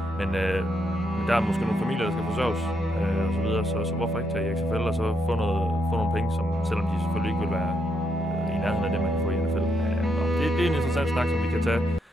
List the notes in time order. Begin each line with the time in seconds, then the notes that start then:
Already playing: E2 E3
0.55 F#3
1.05 G3
2.04 E3
3.01 G3
6.52 F#3
8.02 G3
9.52 A3
10.03 B3
11.04 B3
11.55 A3